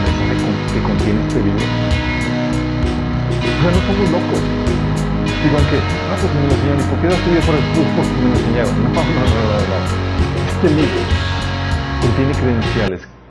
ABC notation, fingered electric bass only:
X:1
M:6/8
L:1/8
Q:3/8=65
K:G#m
V:1 name="Fingered electric bass" clef=bass
G,,, G,, G,,, G,,, G,,, A,,, | B,,, B,, B,,, B,,, B,,, B,,, | G,,, G,, G,,, G,,, G,,, G,,, | F,,, F,, F,,, F,,, F,,, =G,,, |
G,,, G,, G,,, G,,, G,,, G,,, | F,,, F,, F,,, F,,, F,,, F,,, | F,,, F,,, C,, F,,, F,,, A,,, |]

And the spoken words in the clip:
mensaje que contiene este libro. O sea, no somos locos. Así como que, ah, pues me lo enseñaron. ¿Y por qué das tu vida por Pues porque me lo enseñaron. No, no, no, no, no. Este libro contiene credenciales